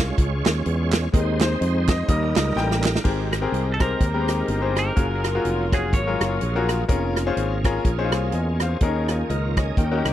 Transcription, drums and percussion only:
0.18 kick, closed hi-hat
0.46 snare, clap, closed hi-hat
0.66 closed hi-hat
0.92 snare, clap, closed hi-hat
1.14 kick, closed hi-hat
1.41 snare, clap, closed hi-hat
1.62 closed hi-hat
1.88 kick, snare, clap, closed hi-hat
2.08 kick, closed hi-hat
2.36 snare, clap, closed hi-hat
2.57 snare
2.71 snare
2.84 snare, clap
2.96 snare
3.05 kick, crash
3.33 cross-stick, closed hi-hat
3.54 closed hi-hat
3.80 kick, cross-stick, closed hi-hat
4.01 kick, closed hi-hat
4.28 cross-stick, closed hi-hat
4.48 closed hi-hat
4.76 cross-stick, closed hi-hat
4.96 kick, closed hi-hat
5.24 cross-stick, closed hi-hat
5.45 closed hi-hat
5.72 kick, cross-stick, closed hi-hat
5.93 kick, closed hi-hat
6.21 cross-stick, closed hi-hat
6.41 closed hi-hat
6.69 cross-stick, closed hi-hat
6.89 kick, closed hi-hat
7.16 cross-stick, closed hi-hat
7.37 closed hi-hat
7.64 kick, cross-stick, closed hi-hat
7.85 kick, closed hi-hat
8.12 cross-stick, closed hi-hat
8.32 closed hi-hat
8.60 cross-stick, closed hi-hat
8.81 kick, closed hi-hat
9.08 cross-stick, closed hi-hat
9.30 closed hi-hat
9.57 kick, cross-stick, closed hi-hat
9.77 kick, closed hi-hat
10.05 cross-stick, closed hi-hat

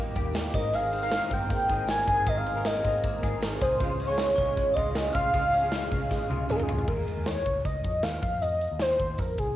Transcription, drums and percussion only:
0.15 kick, hi-hat pedal, open hi-hat, tambourine
0.34 snare, hi-hat pedal, open hi-hat, tambourine
0.54 kick, hi-hat pedal, open hi-hat, tambourine
0.73 hi-hat pedal, open hi-hat, tambourine
0.92 hi-hat pedal, open hi-hat, tambourine
1.11 snare, hi-hat pedal, open hi-hat, tambourine
1.30 kick, hi-hat pedal, open hi-hat, tambourine
1.50 kick, hi-hat pedal, open hi-hat, tambourine
1.69 kick, hi-hat pedal, open hi-hat, tambourine
1.87 snare, hi-hat pedal, open hi-hat, tambourine
2.07 kick, hi-hat pedal, open hi-hat, tambourine
2.26 kick, hi-hat pedal, open hi-hat, tambourine
2.45 hi-hat pedal, open hi-hat, tambourine
2.65 snare, hi-hat pedal, open hi-hat, tambourine
2.84 kick, hi-hat pedal, open hi-hat, tambourine
3.04 kick, hi-hat pedal, open hi-hat
3.22 kick, hi-hat pedal, open hi-hat, tambourine
3.41 snare, hi-hat pedal, open hi-hat, tambourine
3.61 kick, hi-hat pedal, open hi-hat, tambourine
3.80 kick, hi-hat pedal, open hi-hat, tambourine
4.00 hi-hat pedal, open hi-hat, tambourine
4.18 snare, hi-hat pedal, open hi-hat, tambourine
4.38 kick, hi-hat pedal, open hi-hat, tambourine
4.57 kick, hi-hat pedal, open hi-hat, tambourine
4.76 kick, hi-hat pedal, open hi-hat
4.95 snare, hi-hat pedal, open hi-hat, tambourine
5.15 kick, hi-hat pedal, open hi-hat, tambourine
5.34 kick, hi-hat pedal, open hi-hat, tambourine
5.54 hi-hat pedal, open hi-hat, tambourine
5.72 snare, hi-hat pedal, open hi-hat, tambourine
5.91 kick, hi-hat pedal, open hi-hat, tambourine
6.10 kick, snare, tambourine
6.29 high tom, tambourine
6.49 mid tom, tambourine
6.60 mid tom
6.69 floor tom, tambourine
6.78 floor tom
6.88 kick, crash
7.08 closed hi-hat
7.26 snare, closed hi-hat
7.46 kick, closed hi-hat
7.65 kick, closed hi-hat
7.84 kick, closed hi-hat
8.03 snare, closed hi-hat
8.23 kick, closed hi-hat
8.42 closed hi-hat
8.61 closed hi-hat
8.80 snare, closed hi-hat
8.99 kick, closed hi-hat
9.18 kick, closed hi-hat
9.38 kick, closed hi-hat

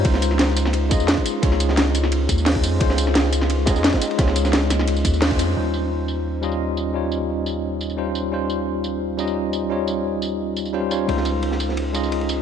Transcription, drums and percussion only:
0.05 kick, closed hi-hat, ride, ride bell
0.14 snare
0.22 closed hi-hat, ride, ride bell, tambourine
0.31 snare
0.39 snare, closed hi-hat, ride, ride bell
0.48 snare
0.57 closed hi-hat, ride, ride bell, tambourine
0.65 snare
0.73 closed hi-hat, ride, ride bell
0.91 kick, closed hi-hat, ride, ride bell, tambourine
1.00 tambourine
1.08 snare, closed hi-hat, ride, ride bell
1.17 kick, ride
1.25 closed hi-hat, ride, ride bell, tambourine
1.43 kick, closed hi-hat, ride, ride bell
1.52 snare
1.60 closed hi-hat, ride, ride bell, tambourine
1.69 snare
1.77 snare, closed hi-hat, ride, ride bell
1.95 closed hi-hat, ride, ride bell, tambourine
2.04 snare
2.12 closed hi-hat, ride, ride bell
2.29 kick, closed hi-hat, ride, ride bell, tambourine
2.38 tambourine
2.46 snare, closed hi-hat, open hi-hat, ride bell
2.55 kick
2.63 closed hi-hat, ride, ride bell, tambourine
2.80 kick, closed hi-hat, ride, ride bell
2.90 snare
2.98 closed hi-hat, ride, ride bell, tambourine
3.07 snare
3.15 snare, closed hi-hat, ride, ride bell
3.24 snare
3.33 closed hi-hat, ride, ride bell, tambourine
3.41 snare
3.50 closed hi-hat, ride, ride bell
3.66 kick, snare, closed hi-hat, ride, ride bell, tambourine
3.76 snare, tambourine
3.84 snare, closed hi-hat, ride, ride bell
3.92 kick, snare, ride
4.01 snare, closed hi-hat, ride bell, tambourine
4.11 ride
4.18 kick, snare, closed hi-hat, ride, ride bell
4.27 snare
4.35 closed hi-hat, ride, ride bell, tambourine
4.45 snare, tambourine
4.53 snare, closed hi-hat, ride, ride bell
4.70 snare, closed hi-hat, ride, ride bell, tambourine
4.79 snare
4.88 closed hi-hat, ride, ride bell
4.96 tambourine
5.05 kick, closed hi-hat, ride, ride bell, tambourine
5.14 tambourine
5.22 snare, closed hi-hat, open hi-hat, ride bell
5.31 kick
5.39 closed hi-hat, ride, ride bell, tambourine
5.74 tambourine
6.08 tambourine
6.43 tambourine
6.52 tambourine
6.77 tambourine
7.12 tambourine
7.46 tambourine
7.81 tambourine
7.90 tambourine
8.15 tambourine
8.50 tambourine
8.84 tambourine
9.19 tambourine
9.27 tambourine
9.53 tambourine
9.88 tambourine
10.22 tambourine
10.56 tambourine
10.65 tambourine
10.91 tambourine
11.09 ride
11.17 snare
11.25 ride, tambourine
11.42 ride
11.51 snare
11.60 ride, tambourine
11.69 snare
11.77 ride
11.94 ride, tambourine
12.03 tambourine
12.12 ride
12.21 ride
12.29 ride, tambourine

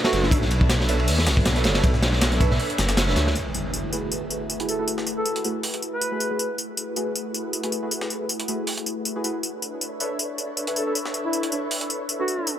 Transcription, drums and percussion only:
0.04 snare, ride
0.13 snare, ride, tambourine
0.23 snare
0.31 kick, ride, tambourine
0.42 snare
0.51 ride, tambourine
0.61 kick
0.69 snare, ride, tambourine
0.81 snare
0.89 ride, tambourine
1.00 ride
1.08 open hi-hat, tambourine
1.19 snare
1.27 snare, ride, tambourine
1.37 kick
1.45 snare, ride, tambourine
1.56 snare, closed hi-hat
1.64 snare, ride, tambourine
1.75 snare, ride
1.83 kick, ride, tambourine
1.94 snare
2.02 snare, ride, tambourine
2.13 snare
2.21 snare, ride, tambourine
2.32 snare, closed hi-hat
2.40 kick, ride, tambourine
2.51 snare
2.59 open hi-hat
2.70 closed hi-hat
2.78 snare, tambourine
2.89 snare, ride, tambourine
2.97 snare, ride, tambourine
3.08 snare
3.16 snare, ride, tambourine
3.27 snare
3.35 tambourine
3.54 tambourine
3.74 tambourine
3.92 tambourine
4.12 tambourine
4.30 tambourine
4.50 tambourine
4.60 closed hi-hat
4.69 tambourine
4.88 tambourine
4.98 snare
5.06 tambourine
5.25 tambourine
5.36 closed hi-hat
5.44 tambourine
5.63 open hi-hat
5.74 closed hi-hat
5.82 tambourine
6.01 tambourine
6.20 tambourine
6.39 tambourine
6.58 tambourine
6.77 tambourine
6.96 tambourine
7.15 tambourine
7.34 tambourine
7.53 tambourine
7.63 closed hi-hat
7.72 tambourine
7.91 tambourine
8.01 snare
8.10 tambourine
8.29 tambourine
8.40 closed hi-hat
8.48 tambourine
8.67 open hi-hat
8.77 closed hi-hat
8.86 tambourine
9.05 tambourine
9.24 tambourine
9.43 tambourine
9.62 tambourine
9.81 tambourine
10.00 tambourine
10.19 tambourine
10.38 tambourine
10.57 tambourine
10.67 closed hi-hat
10.76 tambourine
10.95 tambourine
11.05 snare
11.14 tambourine
11.33 tambourine
11.43 closed hi-hat
11.52 tambourine
11.71 open hi-hat
11.81 closed hi-hat
11.90 tambourine
12.09 tambourine
12.28 tambourine
12.47 tambourine

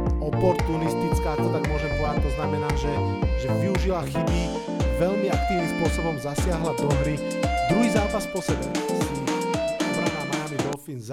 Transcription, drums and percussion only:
0.06 kick
0.59 finger snap, kick
1.12 kick
1.64 finger snap, kick
2.17 kick
2.69 finger snap, kick
3.22 kick
3.75 finger snap, kick
4.27 kick, snare, crash
4.80 kick, snare
5.33 kick, snare
5.85 kick, snare
6.38 kick, snare, shaker
6.52 closed hi-hat, shaker
6.65 shaker
6.78 closed hi-hat, shaker
6.91 kick, snare, shaker
7.04 closed hi-hat, shaker
7.17 shaker
7.31 closed hi-hat, shaker
7.43 kick, snare, shaker
7.57 closed hi-hat, shaker
7.70 shaker
7.83 closed hi-hat, shaker
7.96 kick, snare, shaker
8.10 closed hi-hat, shaker
8.22 shaker
8.36 closed hi-hat, shaker
8.48 kick, snare, shaker
8.62 closed hi-hat, shaker
8.75 snare, open hi-hat, shaker
8.89 closed hi-hat, shaker
9.01 kick, snare, shaker
9.15 closed hi-hat, shaker
9.27 snare, open hi-hat, shaker
9.41 closed hi-hat, shaker
9.54 kick, snare, shaker
9.68 closed hi-hat, shaker
9.80 snare, open hi-hat, shaker
9.94 closed hi-hat, shaker
10.06 kick, snare, shaker
10.20 closed hi-hat, shaker
10.33 snare, open hi-hat, shaker
10.47 closed hi-hat, shaker
10.59 kick, snare, shaker

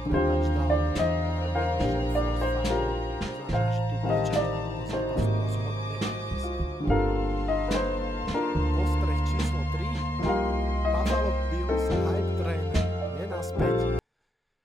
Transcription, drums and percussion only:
0.11 brush sweep
0.95 snare, hi-hat pedal
1.79 brush sweep, snare
2.64 snare, hi-hat pedal
3.21 snare
3.49 brush sweep, snare
4.32 snare, hi-hat pedal
4.89 snare
5.18 brush sweep, snare
6.01 snare, hi-hat pedal
6.86 brush sweep
7.71 snare, hi-hat pedal
8.27 snare
8.55 brush sweep
9.39 snare, hi-hat pedal
9.95 snare
10.23 brush sweep, snare
11.06 snare, hi-hat pedal
11.90 brush sweep, snare
12.74 snare, hi-hat pedal
13.57 brush sweep

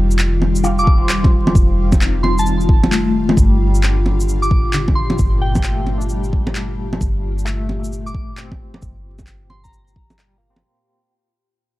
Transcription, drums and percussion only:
0.11 shaker
0.19 clap, shaker
0.42 low bongo
0.55 shaker
0.64 shaker
0.79 shaker
0.87 kick
1.09 clap, shaker
1.24 kick, low bongo
1.47 low bongo
1.55 kick, shaker
1.92 kick, low bongo, shaker
2.01 clap, shaker
2.24 low bongo
2.38 shaker
2.46 shaker
2.61 shaker
2.69 kick
2.84 low bongo
2.92 clap, shaker
3.29 low bongo
3.37 kick, shaker
3.75 shaker
3.83 clap, shaker
4.06 low bongo
4.20 shaker
4.29 shaker
4.43 shaker
4.51 kick
4.73 clap, shaker
4.88 kick, low bongo
5.10 low bongo
5.18 kick, shaker
5.55 kick, low bongo, shaker
5.63 clap, shaker
5.87 low bongo
6.01 shaker
6.09 shaker
6.24 shaker
6.33 kick
6.47 low bongo
6.55 clap, shaker
6.93 low bongo
7.01 kick, shaker
7.39 shaker
7.47 clap, shaker
7.69 low bongo
7.84 shaker
7.93 shaker
8.07 shaker
8.14 kick
8.37 clap, shaker
8.52 kick, low bongo
8.74 low bongo
8.82 kick, shaker
9.19 kick, low bongo, shaker
9.27 clap, shaker
9.50 low bongo
9.64 kick, shaker
9.73 shaker
9.88 shaker
9.96 kick
10.10 low bongo, shaker
10.19 clap, shaker
10.56 low bongo

